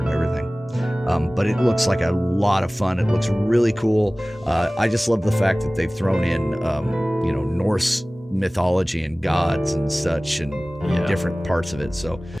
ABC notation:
X:1
M:4/4
L:1/8
Q:1/4=78
K:Bm
V:1 name="Harp"
[ABe]2 f2 e4 | d3 =c d2 c2 | =c2 B6 | d3 =c d4 |]
V:2 name="Harp"
[B,,A,CF]2 [B,,A,CF]2 [B,,A,CF]4 | [A,,A,=CF]6 [A,,A,CF]2 | [B,,A,EF]2 [B,,A,EF]6 | [D,,A,EF]4 [=F,,A,_EG]4 |]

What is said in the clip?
and everything. Um, but it looks like a lot of fun. It looks really cool. Uh, I just love the fact that they've thrown in, um, you know, Norse mythology and gods and such and yeah. different parts of it. So,